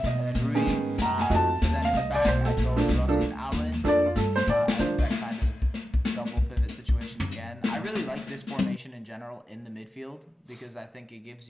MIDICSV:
0, 0, Header, 1, 5, 480
1, 0, Start_track
1, 0, Key_signature, -2, "major"
1, 0, Tempo, 316957
1, 50, Time_signature, 4, 2, 24, 8
1, 13268, End_track
2, 0, Start_track
2, 0, Title_t, "Grand piano"
2, 0, Program_c, 0, 0
2, 98, Note_on_c, 0, 75, 86
2, 802, Note_off_c, 0, 75, 0
2, 827, Note_on_c, 0, 59, 71
2, 829, Note_on_c, 0, 51, 72
2, 834, Note_on_c, 0, 61, 74
2, 835, Note_on_c, 0, 68, 79
2, 1452, Note_off_c, 0, 59, 0
2, 1453, Note_off_c, 0, 51, 0
2, 1455, Note_off_c, 0, 61, 0
2, 1456, Note_off_c, 0, 68, 0
2, 1541, Note_on_c, 0, 82, 84
2, 1808, Note_off_c, 0, 82, 0
2, 1830, Note_on_c, 0, 80, 100
2, 1962, Note_on_c, 0, 53, 72
2, 1966, Note_on_c, 0, 57, 65
2, 1970, Note_on_c, 0, 63, 62
2, 1974, Note_on_c, 0, 66, 83
2, 1985, Note_off_c, 0, 80, 0
2, 2045, Note_on_c, 0, 81, 104
2, 2236, Note_off_c, 0, 53, 0
2, 2239, Note_off_c, 0, 57, 0
2, 2241, Note_off_c, 0, 63, 0
2, 2242, Note_off_c, 0, 66, 0
2, 2736, Note_off_c, 0, 81, 0
2, 2799, Note_on_c, 0, 77, 97
2, 2949, Note_off_c, 0, 77, 0
2, 2980, Note_on_c, 0, 75, 94
2, 3247, Note_off_c, 0, 75, 0
2, 3252, Note_on_c, 0, 74, 94
2, 3415, Note_off_c, 0, 74, 0
2, 3449, Note_on_c, 0, 72, 84
2, 3717, Note_on_c, 0, 69, 81
2, 3721, Note_off_c, 0, 72, 0
2, 4172, Note_off_c, 0, 69, 0
2, 4182, Note_on_c, 0, 53, 81
2, 4185, Note_on_c, 0, 58, 70
2, 4189, Note_on_c, 0, 62, 76
2, 4195, Note_on_c, 0, 69, 82
2, 4347, Note_off_c, 0, 53, 0
2, 4348, Note_off_c, 0, 58, 0
2, 4350, Note_off_c, 0, 62, 0
2, 4353, Note_off_c, 0, 69, 0
2, 4664, Note_on_c, 0, 53, 82
2, 4673, Note_on_c, 0, 62, 84
2, 4674, Note_on_c, 0, 58, 81
2, 4677, Note_on_c, 0, 69, 99
2, 4828, Note_off_c, 0, 53, 0
2, 4832, Note_off_c, 0, 62, 0
2, 4833, Note_off_c, 0, 58, 0
2, 4835, Note_off_c, 0, 69, 0
2, 5813, Note_on_c, 0, 53, 78
2, 5813, Note_on_c, 0, 58, 72
2, 5822, Note_on_c, 0, 62, 75
2, 5826, Note_on_c, 0, 69, 91
2, 5878, Note_on_c, 0, 74, 107
2, 6081, Note_off_c, 0, 53, 0
2, 6081, Note_off_c, 0, 58, 0
2, 6086, Note_off_c, 0, 62, 0
2, 6088, Note_off_c, 0, 69, 0
2, 6136, Note_off_c, 0, 74, 0
2, 6148, Note_on_c, 0, 65, 71
2, 6303, Note_off_c, 0, 65, 0
2, 6320, Note_on_c, 0, 69, 93
2, 6596, Note_off_c, 0, 69, 0
2, 6596, Note_on_c, 0, 72, 105
2, 6766, Note_off_c, 0, 72, 0
2, 6809, Note_on_c, 0, 74, 101
2, 6977, Note_off_c, 0, 74, 0
2, 7256, Note_on_c, 0, 53, 68
2, 7262, Note_on_c, 0, 62, 62
2, 7264, Note_on_c, 0, 58, 60
2, 7269, Note_on_c, 0, 72, 71
2, 7523, Note_off_c, 0, 53, 0
2, 7526, Note_off_c, 0, 62, 0
2, 7527, Note_off_c, 0, 58, 0
2, 7529, Note_off_c, 0, 72, 0
2, 13268, End_track
3, 0, Start_track
3, 0, Title_t, "Upright bass"
3, 0, Program_c, 1, 32
3, 51, Note_on_c, 1, 47, 85
3, 516, Note_off_c, 1, 47, 0
3, 528, Note_on_c, 1, 46, 92
3, 995, Note_off_c, 1, 46, 0
3, 1016, Note_on_c, 1, 44, 93
3, 1478, Note_off_c, 1, 44, 0
3, 1488, Note_on_c, 1, 42, 83
3, 1954, Note_off_c, 1, 42, 0
3, 1967, Note_on_c, 1, 41, 87
3, 2434, Note_off_c, 1, 41, 0
3, 2449, Note_on_c, 1, 39, 93
3, 2914, Note_off_c, 1, 39, 0
3, 2924, Note_on_c, 1, 36, 92
3, 3392, Note_off_c, 1, 36, 0
3, 3411, Note_on_c, 1, 35, 93
3, 3876, Note_off_c, 1, 35, 0
3, 3892, Note_on_c, 1, 34, 94
3, 4356, Note_off_c, 1, 34, 0
3, 4375, Note_on_c, 1, 36, 99
3, 4837, Note_off_c, 1, 36, 0
3, 4856, Note_on_c, 1, 38, 89
3, 5318, Note_off_c, 1, 38, 0
3, 5337, Note_on_c, 1, 39, 93
3, 5798, Note_off_c, 1, 39, 0
3, 5821, Note_on_c, 1, 41, 84
3, 6280, Note_off_c, 1, 41, 0
3, 6293, Note_on_c, 1, 43, 98
3, 6756, Note_off_c, 1, 43, 0
3, 6771, Note_on_c, 1, 45, 98
3, 7049, Note_off_c, 1, 45, 0
3, 7257, Note_on_c, 1, 50, 93
3, 7718, Note_off_c, 1, 50, 0
3, 13268, End_track
4, 0, Start_track
4, 0, Title_t, "Muted upright bass strokes"
4, 7075, Note_on_c, 9, 29, 39
4, 7227, Note_off_c, 9, 29, 0
4, 13268, End_track
5, 0, Start_track
5, 0, Title_t, "Drums"
5, 54, Note_on_c, 9, 36, 20
5, 57, Note_on_c, 9, 25, 48
5, 57, Note_on_c, 9, 38, 49
5, 205, Note_off_c, 9, 36, 0
5, 208, Note_off_c, 9, 38, 0
5, 524, Note_on_c, 9, 44, 54
5, 530, Note_on_c, 9, 36, 18
5, 530, Note_on_c, 9, 38, 65
5, 675, Note_off_c, 9, 44, 0
5, 681, Note_off_c, 9, 36, 0
5, 681, Note_off_c, 9, 38, 0
5, 837, Note_on_c, 9, 38, 43
5, 988, Note_off_c, 9, 38, 0
5, 1009, Note_off_c, 9, 25, 0
5, 1009, Note_on_c, 9, 25, 51
5, 1009, Note_on_c, 9, 38, 52
5, 1010, Note_on_c, 9, 36, 25
5, 1160, Note_off_c, 9, 38, 0
5, 1161, Note_off_c, 9, 36, 0
5, 1482, Note_on_c, 9, 44, 71
5, 1487, Note_on_c, 9, 36, 27
5, 1488, Note_on_c, 9, 38, 69
5, 1634, Note_off_c, 9, 44, 0
5, 1638, Note_off_c, 9, 36, 0
5, 1640, Note_off_c, 9, 38, 0
5, 1781, Note_on_c, 9, 38, 47
5, 1933, Note_off_c, 9, 38, 0
5, 1967, Note_off_c, 9, 25, 0
5, 1967, Note_on_c, 9, 25, 49
5, 1967, Note_on_c, 9, 36, 25
5, 1967, Note_on_c, 9, 38, 50
5, 2118, Note_off_c, 9, 36, 0
5, 2118, Note_off_c, 9, 38, 0
5, 2444, Note_on_c, 9, 44, 56
5, 2450, Note_on_c, 9, 36, 24
5, 2450, Note_on_c, 9, 38, 68
5, 2595, Note_off_c, 9, 44, 0
5, 2601, Note_off_c, 9, 36, 0
5, 2601, Note_off_c, 9, 38, 0
5, 2755, Note_on_c, 9, 38, 46
5, 2907, Note_off_c, 9, 38, 0
5, 2928, Note_on_c, 9, 36, 23
5, 2933, Note_off_c, 9, 25, 0
5, 2933, Note_on_c, 9, 25, 47
5, 2933, Note_on_c, 9, 38, 50
5, 3080, Note_off_c, 9, 36, 0
5, 3085, Note_off_c, 9, 38, 0
5, 3396, Note_on_c, 9, 44, 58
5, 3402, Note_on_c, 9, 38, 74
5, 3408, Note_on_c, 9, 36, 25
5, 3547, Note_off_c, 9, 44, 0
5, 3553, Note_off_c, 9, 38, 0
5, 3559, Note_off_c, 9, 36, 0
5, 3707, Note_on_c, 9, 38, 44
5, 3858, Note_off_c, 9, 38, 0
5, 3890, Note_on_c, 9, 36, 25
5, 3893, Note_off_c, 9, 25, 0
5, 3893, Note_on_c, 9, 25, 55
5, 3893, Note_on_c, 9, 38, 50
5, 4042, Note_off_c, 9, 36, 0
5, 4045, Note_off_c, 9, 38, 0
5, 4192, Note_on_c, 9, 38, 55
5, 4344, Note_off_c, 9, 38, 0
5, 4361, Note_on_c, 9, 44, 54
5, 4367, Note_on_c, 9, 38, 65
5, 4371, Note_on_c, 9, 36, 27
5, 4512, Note_off_c, 9, 44, 0
5, 4519, Note_off_c, 9, 38, 0
5, 4522, Note_off_c, 9, 36, 0
5, 4853, Note_off_c, 9, 25, 0
5, 4853, Note_on_c, 9, 25, 56
5, 4853, Note_on_c, 9, 38, 52
5, 4854, Note_on_c, 9, 36, 22
5, 5005, Note_off_c, 9, 38, 0
5, 5006, Note_off_c, 9, 36, 0
5, 5323, Note_on_c, 9, 44, 57
5, 5329, Note_on_c, 9, 38, 71
5, 5334, Note_on_c, 9, 36, 21
5, 5474, Note_off_c, 9, 44, 0
5, 5480, Note_off_c, 9, 38, 0
5, 5486, Note_off_c, 9, 36, 0
5, 5635, Note_on_c, 9, 38, 45
5, 5786, Note_off_c, 9, 38, 0
5, 5818, Note_on_c, 9, 36, 29
5, 5826, Note_off_c, 9, 25, 0
5, 5826, Note_on_c, 9, 25, 57
5, 5826, Note_on_c, 9, 38, 53
5, 5970, Note_off_c, 9, 36, 0
5, 5977, Note_off_c, 9, 38, 0
5, 6296, Note_on_c, 9, 44, 60
5, 6302, Note_on_c, 9, 38, 55
5, 6447, Note_off_c, 9, 44, 0
5, 6453, Note_off_c, 9, 38, 0
5, 6619, Note_on_c, 9, 38, 84
5, 6770, Note_off_c, 9, 38, 0
5, 6775, Note_on_c, 9, 47, 75
5, 6927, Note_off_c, 9, 47, 0
5, 7088, Note_on_c, 9, 38, 98
5, 7149, Note_off_c, 9, 25, 0
5, 7240, Note_off_c, 9, 38, 0
5, 7240, Note_on_c, 9, 44, 66
5, 7246, Note_on_c, 9, 38, 69
5, 7391, Note_off_c, 9, 44, 0
5, 7397, Note_off_c, 9, 38, 0
5, 7550, Note_on_c, 9, 36, 78
5, 7550, Note_on_c, 9, 49, 89
5, 7702, Note_off_c, 9, 36, 0
5, 7702, Note_off_c, 9, 49, 0
5, 7729, Note_on_c, 9, 38, 94
5, 7881, Note_off_c, 9, 38, 0
5, 8039, Note_on_c, 9, 38, 35
5, 8190, Note_off_c, 9, 38, 0
5, 8199, Note_on_c, 9, 44, 54
5, 8207, Note_on_c, 9, 36, 72
5, 8350, Note_off_c, 9, 44, 0
5, 8359, Note_off_c, 9, 36, 0
5, 8509, Note_on_c, 9, 36, 72
5, 8660, Note_off_c, 9, 36, 0
5, 8692, Note_on_c, 9, 38, 44
5, 8843, Note_off_c, 9, 38, 0
5, 8991, Note_on_c, 9, 36, 74
5, 9143, Note_off_c, 9, 36, 0
5, 9156, Note_on_c, 9, 44, 55
5, 9162, Note_on_c, 9, 38, 103
5, 9308, Note_off_c, 9, 44, 0
5, 9314, Note_off_c, 9, 38, 0
5, 9466, Note_on_c, 9, 38, 38
5, 9618, Note_off_c, 9, 38, 0
5, 9651, Note_on_c, 9, 36, 76
5, 9802, Note_off_c, 9, 36, 0
5, 9951, Note_on_c, 9, 36, 74
5, 10102, Note_off_c, 9, 36, 0
5, 10123, Note_on_c, 9, 44, 57
5, 10129, Note_on_c, 9, 38, 33
5, 10274, Note_off_c, 9, 44, 0
5, 10280, Note_off_c, 9, 38, 0
5, 10429, Note_on_c, 9, 36, 80
5, 10581, Note_off_c, 9, 36, 0
5, 10609, Note_on_c, 9, 38, 42
5, 10760, Note_off_c, 9, 38, 0
5, 10901, Note_on_c, 9, 43, 98
5, 11053, Note_off_c, 9, 43, 0
5, 11074, Note_on_c, 9, 44, 58
5, 11225, Note_off_c, 9, 44, 0
5, 11567, Note_on_c, 9, 38, 93
5, 11718, Note_off_c, 9, 38, 0
5, 11871, Note_on_c, 9, 38, 38
5, 12023, Note_off_c, 9, 38, 0
5, 12036, Note_on_c, 9, 44, 55
5, 12043, Note_on_c, 9, 38, 96
5, 12188, Note_off_c, 9, 44, 0
5, 12194, Note_off_c, 9, 38, 0
5, 12354, Note_on_c, 9, 38, 46
5, 12505, Note_off_c, 9, 38, 0
5, 12521, Note_on_c, 9, 38, 39
5, 12672, Note_off_c, 9, 38, 0
5, 12825, Note_on_c, 9, 38, 39
5, 12976, Note_off_c, 9, 38, 0
5, 12998, Note_on_c, 9, 44, 61
5, 13004, Note_on_c, 9, 48, 101
5, 13149, Note_off_c, 9, 44, 0
5, 13155, Note_off_c, 9, 48, 0
5, 13268, End_track
0, 0, End_of_file